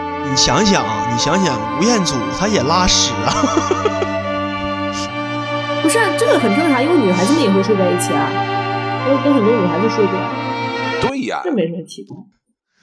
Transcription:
Already playing: F2 D4 A4 A5
1.19 C5
1.62 C5 G5
2.49 G2 D4 A#4 F5
3.79 E5
4.23 D4 D5 F5
5.08 A#2 D4 D5 G5
6.40 F5
6.85 D4 A#4 G5
7.70 D4 G4 F5
9.01 C5
9.45 D4 A#4 F5
10.31 A#2 C4 A#4 E5

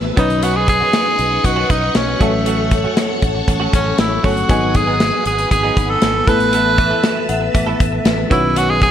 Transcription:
Already playing: A1 A3 B3 E4 B4 E5 A5 E6
0.04 muted clean electric guitar stroke
0.16 B1 D#3 F#3 B3 C#4 D#4 F#4 B4 D#5 F#5 C#6, kick, closed hi-hat
0.29 muted clean electric guitar stroke, closed hi-hat
0.42 D#3 B3 C#4 F#4, closed hi-hat
0.56 G#4
0.68 G#4, muted clean electric guitar stroke, kick, closed hi-hat
0.80 D#3 B3 C#4 F#4
0.93 muted clean electric guitar stroke, snare, closed hi-hat
1.06 muted clean electric guitar stroke
1.19 B1, closed hi-hat
1.31 muted clean electric guitar stroke
1.44 B1 F#4, muted clean electric guitar stroke, kick, closed hi-hat
1.56 D#3 B3 C#4 F#4
1.69 B1 D#4, muted clean electric guitar stroke, kick, closed hi-hat
1.82 muted clean electric guitar stroke
1.95 B1 C#4, muted clean electric guitar stroke, snare, closed hi-hat
2.08 muted clean electric guitar stroke
2.19 A1 F#3 A3 C#4 F#4 A4 C#5, kick, closed hi-hat
2.33 muted clean electric guitar stroke
2.46 F#3 A3 C#4 F#4, closed hi-hat
2.71 muted clean electric guitar stroke, kick, closed hi-hat
2.84 F#3 A3 C#4 F#4
2.97 muted clean electric guitar stroke, snare, closed hi-hat
3.09 muted clean electric guitar stroke
3.22 A1, kick, closed hi-hat
3.35 muted clean electric guitar stroke
3.47 A1, muted clean electric guitar stroke, kick, closed hi-hat
3.60 F#3 A3 C#4 F#4
3.73 A1 C#4, muted clean electric guitar stroke, kick, closed hi-hat
3.86 muted clean electric guitar stroke
3.98 A1 E4, muted clean electric guitar stroke, snare, closed hi-hat
4.11 muted clean electric guitar stroke
4.23 G1 F#3 A3 C#4 F#4 A4, kick, open hi-hat
4.36 muted clean electric guitar stroke, closed hi-hat
4.48 G#1 F#3 B3 D#4 G#4 B4 G#5 D#6, kick, closed hi-hat
4.75 G#4, muted clean electric guitar stroke, kick, closed hi-hat
4.87 F#3 B3 D#4 G#4
5.00 snare, closed hi-hat
5.13 muted clean electric guitar stroke
5.26 G#1 G#4, closed hi-hat
5.38 muted clean electric guitar stroke, closed hi-hat
5.51 G#1 G#4, muted clean electric guitar stroke, kick, closed hi-hat
5.63 F#3 B3 D#4 G#4
5.77 G#1, kick, closed hi-hat
5.89 A4, muted clean electric guitar stroke
6.02 G#1, muted clean electric guitar stroke, snare, closed hi-hat
6.15 muted clean electric guitar stroke
6.26 A1 E3 A3 B3 E4 A4 B4 E5 A5 E6, kick, closed hi-hat
6.40 muted clean electric guitar stroke, closed hi-hat
6.52 A3 B3 E4 A4, closed hi-hat
6.78 E5, muted clean electric guitar stroke, kick, closed hi-hat
6.91 A3 B3 E4 A4
7.03 muted clean electric guitar stroke, snare, closed hi-hat
7.16 muted clean electric guitar stroke
7.29 A1 F#5, closed hi-hat
7.41 muted clean electric guitar stroke
7.54 A1 E5, muted clean electric guitar stroke, kick, closed hi-hat
7.67 A3 B3 E4 A4
7.80 A1, muted clean electric guitar stroke, kick, closed hi-hat
7.92 muted clean electric guitar stroke
8.05 A1, muted clean electric guitar stroke, snare, closed hi-hat
8.18 muted clean electric guitar stroke
8.29 B1 D#3 B3 C#4 E4 F#4 B4 D#5 F#5 C#6, kick, closed hi-hat
8.43 muted clean electric guitar stroke
8.56 D#3 B3 C#4 F#4, closed hi-hat
8.70 G#4
8.81 G#4, muted clean electric guitar stroke, kick, closed hi-hat

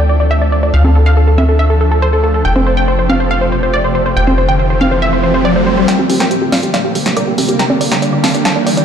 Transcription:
Already playing: D2
0.09 D5, closed hi-hat
0.20 D5, closed hi-hat
0.31 E5
0.42 D5
0.52 D5, closed hi-hat
0.63 D5, closed hi-hat
0.74 D2 F5, closed hi-hat
0.84 A4, high conga
0.95 A4, closed hi-hat
1.06 F5, closed hi-hat
1.17 A4, closed hi-hat
1.28 A4
1.38 E5, closed hi-hat, high conga
1.49 A4, closed hi-hat
1.59 E5, closed hi-hat
1.70 A4
1.81 A4, closed hi-hat
1.92 A4, closed hi-hat
2.02 C5, closed hi-hat
2.13 A4
2.24 A4, closed hi-hat
2.34 A4, closed hi-hat
2.45 F1 G5, closed hi-hat, riser
2.56 C5, high conga
2.67 C5, closed hi-hat
2.77 G5, closed hi-hat
2.88 C5, closed hi-hat
2.99 C5
3.10 F5, closed hi-hat, high conga
3.20 C5, closed hi-hat
3.31 F5, closed hi-hat
3.41 C5
3.52 C5, closed hi-hat
3.63 C5, closed hi-hat
3.74 D5, closed hi-hat
3.84 C5
3.95 C5, closed hi-hat
4.06 C5, closed hi-hat
4.17 F1 G5, closed hi-hat
4.27 C5, high conga
4.38 C5, closed hi-hat
4.49 G5, closed hi-hat
4.59 C5, closed hi-hat
4.70 C5
4.81 F5, closed hi-hat, high conga
4.91 C5, closed hi-hat
5.02 E5, closed hi-hat
5.13 C5
5.23 C5, closed hi-hat
5.34 C5, closed hi-hat
5.45 D5, closed hi-hat
5.56 C5
5.67 C5, closed hi-hat
5.77 C5, closed hi-hat
5.88 A#4 G5, snare, closed hi-hat, riser
5.99 G1 G4, high conga
6.10 G1 G4, open hi-hat, high conga
6.20 G1 A#4 G5, snare, closed hi-hat
6.31 G4, closed hi-hat
6.42 G1 G4
6.52 G1 D5 F5, snare, open hi-hat, high conga
6.63 G1 G4, closed hi-hat
6.74 D5 F5, snare, closed hi-hat
6.85 G1 G4
6.95 G1 G4, open hi-hat
7.06 G1 G4, snare, closed hi-hat
7.17 A#4 D5, closed hi-hat
7.27 G1 G4
7.38 A1 G4, open hi-hat, high conga
7.49 G1 G4, closed hi-hat
7.59 G5 A#5, snare, closed hi-hat
7.70 G1 D5, high conga
7.81 G1 D5, open hi-hat
7.92 G1 G5 A#5, snare, closed hi-hat
8.02 D5, closed hi-hat
8.13 G1 D5
8.24 G1 F5 A5, snare, open hi-hat, high conga
8.34 G1 D5, closed hi-hat
8.45 F5 A5, snare, closed hi-hat
8.56 G1 D5
8.66 G1 D5, open hi-hat
8.77 G1 D5, closed hi-hat

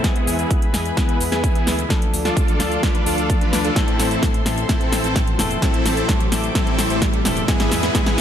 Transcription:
Already playing: E5, riser
0.03 E3 G#3 B3 E4 G#4 B4 B5, kick, snare, closed hi-hat, shaker
0.16 closed hi-hat
0.27 E2, open hi-hat, shaker
0.39 B3 E4 G#4, closed hi-hat, shaker
0.51 kick, closed hi-hat, shaker
0.62 closed hi-hat
0.73 E2 E3 G#3 B3 G#4, snare, open hi-hat, shaker
0.86 closed hi-hat, shaker
0.97 B3 E4 B4, kick, snare, closed hi-hat, shaker
1.09 closed hi-hat
1.20 E2, open hi-hat, shaker
1.32 E2 B3 E4 G#4, snare, closed hi-hat, shaker
1.44 B3 E4 G#4, kick, closed hi-hat, shaker
1.55 B3 E4 G#4, closed hi-hat
1.67 D2, snare, open hi-hat, shaker
1.79 closed hi-hat, shaker
1.89 F3 A3 D4 A4 D5 F5 D6, kick, snare, closed hi-hat, shaker
2.02 closed hi-hat
2.13 D2, open hi-hat, shaker
2.25 D4 F4 A4, snare, closed hi-hat, shaker
2.37 kick, closed hi-hat, shaker
2.48 closed hi-hat, shaker
2.59 D2 F3 A3 D4 A4, snare, open hi-hat, shaker
2.72 closed hi-hat, shaker
2.83 D4 F4 B4, kick, snare, closed hi-hat, shaker
2.95 closed hi-hat
3.06 D2 D4 F4 A4, open hi-hat, shaker
3.18 D2, closed hi-hat, shaker
3.30 kick, closed hi-hat, shaker
3.41 D4 F4 B4, closed hi-hat
3.53 D2, snare, open hi-hat, shaker
3.64 D4 F4 A4, closed hi-hat, shaker
3.75 A2 E3 A3 C4 E4 A4 C5 E5 C6, kick, snare, closed hi-hat, shaker
3.88 closed hi-hat
3.99 A1, snare, open hi-hat, shaker
4.11 C4 E4 A4, closed hi-hat, shaker
4.23 kick, snare, closed hi-hat, shaker
4.34 closed hi-hat
4.45 A1 A2 E3 A3 C4 A4, snare, open hi-hat, shaker
4.58 closed hi-hat, shaker
4.68 A2 E3 A3 C4 E4 A4, kick, snare, closed hi-hat, shaker
4.81 closed hi-hat
4.92 A1, snare, open hi-hat, shaker
5.04 A1 C4 E4 A4, closed hi-hat, shaker
5.16 kick, snare, closed hi-hat, shaker
5.27 closed hi-hat
5.38 E1 A2 E3 A3 C4 A4, snare, open hi-hat, shaker
5.51 closed hi-hat, shaker
5.61 A2 E3 A3 C4 E4 A4 D6, kick, snare, closed hi-hat, shaker
5.74 closed hi-hat
5.85 A1, snare, open hi-hat, shaker
5.97 C4 E4 A4, closed hi-hat, shaker
6.09 kick, snare, closed hi-hat, shaker
6.20 closed hi-hat
6.31 A1 A2 E3 A3 C4 A4, snare, open hi-hat, shaker
6.44 closed hi-hat, shaker
6.54 A2 E3 A3 C4 E4 A4, kick, snare, closed hi-hat, shaker
6.67 closed hi-hat
6.78 A1, snare, open hi-hat, shaker
6.90 A1 C4 E4 A4, closed hi-hat, shaker
7.02 kick, snare, closed hi-hat, shaker
7.13 closed hi-hat
7.24 E1 A2 E3 A3 C4 A4, snare, open hi-hat, shaker
7.37 closed hi-hat, shaker
7.47 G#2 E3 G#3 B3 E4 G#4 B4 B5, kick, snare, closed hi-hat, shaker
7.60 snare, closed hi-hat
7.71 E2, snare, open hi-hat, shaker
7.83 B3 E4 G#4, snare, closed hi-hat, shaker
7.94 G#2 E3 G#3 B3 E4 G#4, kick, snare, closed hi-hat, shaker
8.06 snare, closed hi-hat

